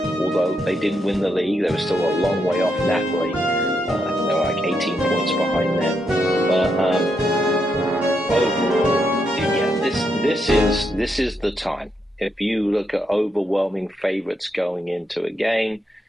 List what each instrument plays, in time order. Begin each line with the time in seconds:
Already playing: euphonium D#4, trumpet section D#5, woodwind section D#5, piccolo D#6
0.02 tuba D#2, trombone section D#3, concert bass drum, snare
0.31 french horn section C4 D#4 G#4, snare
0.44 snare
0.58 tuba D#2, concert bass drum, snare
0.85 trombone section G3, french horn section A#3 D#4 G4
1.12 tuba A#1, trombone section G3, concert bass drum, snare
1.42 french horn section A#3 D#4 G4
1.67 tuba G#2, trombone section D#3 C4, euphonium G#3, trumpet section G#4, woodwind section G#4, piccolo G#5, concert bass drum, snare, crash
1.96 french horn section C4 D#4 G#4, snare
2.10 snare
2.23 tuba D#2, concert bass drum, snare
2.50 euphonium C4, french horn section C4 D#4 G#4, woodwind section C5, trumpet section C5, piccolo C6, snare
2.65 snare
2.77 tuba G#2, euphonium C4, woodwind section C5, trumpet section C5, piccolo C6, concert bass drum, snare
3.06 french horn section C4 D#4 G#4, snare
3.33 tuba D#2, euphonium F4, woodwind section F5, trumpet section F5, piccolo F6, concert bass drum
3.61 french horn section C4 D#4 G#4, snare
3.88 tuba G2, trombone section D#3 A#3, euphonium D#4, woodwind section D#5, trumpet section D#5, piccolo D#6, concert bass drum, snare, crash
4.16 french horn section A#3 D#4 A#4, snare
4.30 snare
4.44 tuba G2, concert bass drum, snare
4.70 french horn section A#3 D#4 A#4, euphonium C#4, woodwind section C#5, trumpet section C#5, piccolo C#6, snare
4.85 snare
4.98 tuba G2, euphonium C4, trumpet section C5, woodwind section C5, piccolo C6, concert bass drum, snare
5.26 french horn section A#3 D#4 A#4, snare
5.53 tuba G2, concert bass drum
5.80 euphonium A#3, french horn section A#3 D#4 A#4, woodwind section A#4, trumpet section A#4, piccolo A#5, snare
6.08 tuba F#2, euphonium F#3, trombone section G#3 C4, woodwind section F#4, trumpet section F#4, piccolo F#5, concert bass drum, snare, crash
6.36 french horn section C4 D#4 G#4, snare
6.50 snare
6.63 tuba F#2, concert bass drum, snare
6.90 euphonium G#3, french horn section C4 D#4 G#4, trumpet section G#4, woodwind section G#4, piccolo G#5, snare
7.05 snare
7.17 tuba F2, euphonium G#3, trombone section C#4, trumpet section G#4, woodwind section G#4, piccolo G#5, concert bass drum, snare
7.46 french horn section C#4 G#4, snare
7.73 tuba F2, concert bass drum
8.00 euphonium C#4, french horn section C#4 G#4, trumpet section C#5, woodwind section C#5, piccolo C#6, snare
8.29 tuba D#2, trombone section G3 C#4, euphonium A#3, trumpet section A#4, woodwind section A#4, piccolo A#5, concert bass drum, snare, crash
8.56 french horn section A#3 C#4 G4, snare
8.70 euphonium C4, trumpet section C5, woodwind section C5, piccolo C6, snare
8.83 tuba A#1, euphonium C#4, trumpet section C#5, woodwind section C#5, piccolo C#6, concert bass drum, snare
9.11 french horn section A#3 C#4 G4, snare
9.25 euphonium A#3, trumpet section A#4, woodwind section A#4, piccolo A#5, snare
9.38 tuba D#2, euphonium G3, trumpet section G4, woodwind section G4, piccolo G5, concert bass drum, snare
9.67 french horn section A#3 C#4 G4
9.79 euphonium G#3, trumpet section G#4, woodwind section G#4, piccolo G#5
9.93 tuba A#1, euphonium A#3, trumpet section A#4, woodwind section A#4, piccolo A#5, concert bass drum, snare
10.21 french horn section A#3 C#4 G4
10.47 tuba G#2, euphonium G#3, trombone section G#3 C4, french horn section G#3 C4 D#4, woodwind section G#4, trumpet section G#4, piccolo G#5, concert bass drum, snare, crash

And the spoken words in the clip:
Although they didn't win the league, they were still a long way off Napoli. Uh, I think they were like 18 points behind them. But um, overall, yeah, this this is this is the time. If you look at overwhelming favourites going into a game,